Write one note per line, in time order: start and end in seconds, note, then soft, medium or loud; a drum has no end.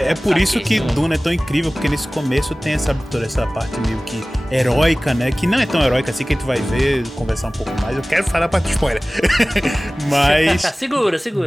0.00 0.74 G3 medium
0.00 0.74 A3 medium
0.00 7.25 A3 medium
0.00 0.75 B3 medium
0.00 0.10 D4 medium
0.00 0.75 D4 medium
0.00 7.25 D4 medium
0.00 0.75 E4 medium
0.00 0.10 G4 medium
0.00 7.25 G4 medium
0.00 0.10 B4 medium
0.00 7.25 B5 medium
0.04 shaker soft
0.16 open hi-hat loud
0.16 shaker medium
0.29 cross-stick medium
0.29 closed hi-hat medium
0.29 shaker soft
0.40 0.53 D4 medium
0.40 0.53 G4 medium
0.40 0.54 B4 medium
0.40 kick loud
0.40 closed hi-hat medium
0.40 shaker soft
0.53 shaker soft
0.65 0.73 A2 medium
0.65 muted clean electric guitar stroke soft
0.65 open hi-hat loud
0.65 shaker medium
0.77 1.08 A1 loud
0.77 0.86 G3 medium
0.77 0.86 A3 medium
0.77 0.86 B3 medium
0.77 0.86 D4 medium
0.77 0.86 E4 medium
0.77 cross-stick medium
0.77 closed hi-hat medium
0.77 shaker soft
0.90 kick loud
0.90 clap loud
0.90 closed hi-hat soft
0.90 shaker soft
1.02 muted clean electric guitar stroke medium
1.02 shaker soft
1.14 1.23 D2 medium
1.14 muted clean electric guitar stroke soft
1.14 open hi-hat loud
1.14 shaker medium
1.27 closed hi-hat medium
1.27 shaker soft
1.39 1.55 A1 medium
1.39 1.57 D4 loud
1.39 1.58 G4 medium
1.39 1.58 C#5 loud
1.39 kick loud
1.39 closed hi-hat medium
1.39 shaker soft
1.52 shaker soft
1.63 1.72 A1 medium
1.63 open hi-hat loud
1.63 shaker medium
1.75 2.71 G3 medium
1.75 2.71 A3 medium
1.75 2.72 B3 medium
1.75 2.07 D4 medium
1.75 2.72 D4 medium
1.75 2.72 E4 medium
1.75 2.07 G4 medium
1.75 2.07 B4 medium
1.75 cross-stick medium
1.75 closed hi-hat medium
1.75 shaker soft
1.87 kick loud
1.87 clap loud
1.87 closed hi-hat medium
1.87 shaker soft
2.01 shaker soft
2.12 open hi-hat loud
2.12 shaker medium
2.25 closed hi-hat medium
2.25 shaker soft
2.37 2.50 D4 medium
2.37 2.50 G4 medium
2.37 2.50 B4 medium
2.37 kick loud
2.37 clap soft
2.37 closed hi-hat medium
2.37 shaker soft
2.51 shaker soft
2.62 2.70 A2 medium
2.62 muted clean electric guitar stroke soft
2.62 open hi-hat loud
2.62 shaker medium
2.74 3.04 A1 loud
2.74 2.83 G3 medium
2.74 2.83 A3 medium
2.74 2.83 B3 medium
2.74 2.83 D4 medium
2.74 2.83 E4 medium
2.74 closed hi-hat medium
2.74 shaker soft
2.87 kick loud
2.87 clap loud
2.87 closed hi-hat soft
2.87 shaker soft
2.99 muted clean electric guitar stroke medium
2.99 shaker soft
3.11 3.19 D2 medium
3.11 muted clean electric guitar stroke soft
3.11 open hi-hat loud
3.11 shaker medium
3.24 closed hi-hat medium
3.24 shaker soft
3.35 3.52 A1 medium
3.35 3.54 D4 loud
3.35 3.55 G4 loud
3.35 3.55 B4 loud
3.35 kick loud
3.35 closed hi-hat soft
3.35 shaker soft
3.49 shaker soft
3.61 3.69 A1 medium
3.61 open hi-hat loud
3.61 shaker medium
3.72 4.68 G3 medium
3.72 4.68 A3 medium
3.72 4.68 B3 medium
3.72 4.04 D4 medium
3.72 4.69 D4 medium
3.72 4.69 E4 medium
3.72 4.04 G4 medium
3.72 4.04 B4 medium
3.72 cross-stick medium
3.72 closed hi-hat medium
3.72 shaker soft
3.85 kick loud
3.85 clap loud
3.85 closed hi-hat soft
3.85 shaker soft
3.98 shaker soft
4.10 open hi-hat loud
4.10 shaker medium
4.22 cross-stick medium
4.22 closed hi-hat medium
4.22 shaker soft
4.34 4.47 D4 medium
4.34 4.47 G4 medium
4.34 4.47 A4 medium
4.34 kick loud
4.34 closed hi-hat soft
4.34 shaker soft
4.47 shaker soft
4.59 4.67 A2 medium
4.59 muted clean electric guitar stroke soft
4.59 open hi-hat loud
4.59 shaker medium
4.71 5.01 A1 loud
4.71 4.79 G3 medium
4.71 4.79 A3 medium
4.71 4.80 B3 medium
4.71 4.80 D4 medium
4.71 4.80 E4 medium
4.71 cross-stick medium
4.71 closed hi-hat medium
4.71 shaker soft
4.83 kick loud
4.83 clap loud
4.83 closed hi-hat soft
4.83 shaker soft
4.96 muted clean electric guitar stroke medium
4.96 shaker soft
5.07 5.16 D2 medium
5.07 muted clean electric guitar stroke soft
5.07 open hi-hat loud
5.07 shaker medium
5.21 closed hi-hat medium
5.21 shaker soft
5.32 5.48 A1 loud
5.32 5.51 D4 loud
5.32 5.51 G4 loud
5.32 5.51 B4 loud
5.32 kick loud
5.32 closed hi-hat soft
5.32 shaker soft
5.46 shaker soft
5.57 5.65 A1 medium
5.57 open hi-hat loud
5.57 shaker medium
5.69 6.53 G3 medium
5.69 6.53 A3 medium
5.69 6.53 B3 medium
5.69 6.00 D4 medium
5.69 6.53 D4 medium
5.69 6.53 E4 medium
5.69 6.00 G4 medium
5.69 6.00 C#5 medium
5.69 cross-stick medium
5.69 closed hi-hat medium
5.69 shaker soft
5.81 kick loud
5.81 clap loud
5.81 closed hi-hat soft
5.81 shaker soft
5.95 shaker soft
6.06 open hi-hat loud
6.06 shaker medium
6.19 closed hi-hat medium
6.19 shaker soft
6.30 6.43 D4 medium
6.30 6.44 G4 medium
6.30 6.44 B4 medium
6.30 kick loud
6.30 clap soft
6.30 closed hi-hat soft
6.30 shaker soft
6.44 shaker soft
6.55 6.64 A2 medium
6.55 6.65 G3 medium
6.55 6.65 A3 medium
6.55 6.65 B3 medium
6.55 6.65 D4 medium
6.55 6.65 E4 loud
6.55 muted clean electric guitar stroke soft
6.55 open hi-hat loud
6.55 shaker medium
6.68 6.80 A1 loud
6.68 6.76 G3 medium
6.68 6.76 A3 medium
6.68 6.76 B3 medium
6.68 6.76 D4 medium
6.68 6.77 E4 medium
6.68 closed hi-hat medium
6.68 shaker soft
6.80 6.88 A1 loud
6.80 kick loud
6.80 clap loud
6.80 closed hi-hat soft
6.80 shaker soft
6.92 muted clean electric guitar stroke medium
6.92 shaker soft
7.04 muted clean electric guitar stroke soft
7.04 open hi-hat loud
7.04 shaker medium
7.17 7.25 E1 medium
7.17 closed hi-hat medium
7.17 shaker soft
7.29 7.45 E1 medium
7.29 7.48 E4 loud
7.29 10.62 E4 medium
7.29 7.48 G4 loud
7.29 10.62 D5 medium
7.29 7.48 D5 loud
7.29 kick loud
7.29 closed hi-hat soft
7.29 shaker soft
7.42 shaker soft
7.54 7.62 E1 medium
7.54 open hi-hat loud
7.54 shaker medium
7.66 8.61 E3 medium
7.66 8.62 G3 medium
7.66 8.62 B3 medium
7.66 8.62 D4 medium
7.66 7.97 E4 medium
7.66 7.97 G4 medium
7.66 7.97 D5 medium
7.66 8.62 F#5 medium
7.66 cross-stick medium
7.66 closed hi-hat medium
7.66 shaker soft
7.78 kick loud
7.78 clap loud
7.78 closed hi-hat soft
7.78 shaker soft
7.92 shaker soft
8.03 open hi-hat loud
8.03 shaker medium
8.16 cross-stick medium
8.16 closed hi-hat medium
8.16 shaker soft
8.27 8.40 E4 medium
8.27 8.40 G4 medium
8.27 8.41 D5 medium
8.27 kick loud
8.27 closed hi-hat medium
8.27 shaker soft
8.41 shaker soft
8.52 8.60 E2 medium
8.52 muted clean electric guitar stroke soft
8.52 open hi-hat loud
8.52 shaker medium
8.64 8.95 E1 loud
8.64 8.73 E3 medium
8.64 8.73 G3 medium
8.64 8.73 B3 medium
8.64 8.73 D4 medium
8.64 8.73 E4 medium
8.64 cross-stick medium
8.64 closed hi-hat medium
8.64 shaker soft
8.76 kick loud
8.76 clap loud
8.76 closed hi-hat soft
8.76 shaker soft
8.89 muted clean electric guitar stroke medium
8.89 shaker soft
9.01 9.09 A1 medium
9.01 muted clean electric guitar stroke soft
9.01 open hi-hat loud
9.01 shaker medium
9.14 closed hi-hat medium
9.14 shaker soft
9.25 9.42 E1 loud
9.25 9.44 E4 loud
9.25 9.44 G4 loud
9.25 9.45 D5 loud
9.25 kick loud
9.25 closed hi-hat soft
9.25 shaker soft
9.39 shaker soft
9.51 9.59 E1 loud
9.51 open hi-hat medium
9.51 shaker medium
9.62 10.58 E3 medium
9.62 10.58 G3 medium
9.62 10.59 B3 medium
9.62 10.59 D4 medium
9.62 9.93 E4 medium
9.62 9.94 G4 medium
9.62 9.94 D5 loud
9.62 10.59 F#5 medium
9.62 cross-stick medium
9.62 closed hi-hat medium
9.62 shaker soft
9.75 kick loud
9.75 clap loud
9.75 closed hi-hat medium
9.75 shaker soft
9.88 shaker soft
10.00 open hi-hat loud
10.00 shaker medium
10.13 closed hi-hat medium
10.13 shaker soft
10.24 10.37 E4 medium
10.24 10.37 G4 medium
10.24 10.37 D5 medium
10.24 kick loud
10.24 clap soft
10.24 closed hi-hat medium
10.24 shaker soft
10.37 shaker soft
10.48 10.57 E2 medium
10.48 muted clean electric guitar stroke soft
10.48 open hi-hat loud
10.48 shaker medium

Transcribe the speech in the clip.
É, é por isso que sim. Duna é tão incrível, porque nesse começo tem essa, toda essa parte meio que heróica, né? Que não é tão heróica assim que a gente vai ver, conversar um pouco mais. Eu quero falar a parte de spoiler. Mas segura, segura.